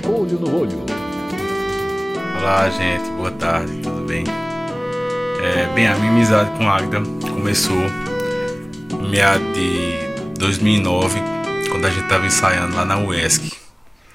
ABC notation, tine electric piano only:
X:1
M:4/4
L:1/8
Q:"Swing 16ths" 1/4=71
K:Em
V:1 name="Tine electric piano"
[F,B,EAd] [G,B,EAd]4 [F,B,EAe] [G,_B,^CEA]2 | [B,,E,A,DF] [B,,E,A,DF]4 [C,E,A,DF]3 | [B,,E,A,DF] [B,,E,A,DF]4 [B,,E,A,DF] [^C,G,A,_B,E]2 | [B,,E,A,DF] [B,,E,A,DE]4 [B,,E,A,DEF]3 |]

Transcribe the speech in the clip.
Olho no Olho. Olá, gente. Boa tarde, tudo bem? É, bem, a minha amizade com a Águida começou em meados de 2009, quando a gente estava ensaiando lá na UESC.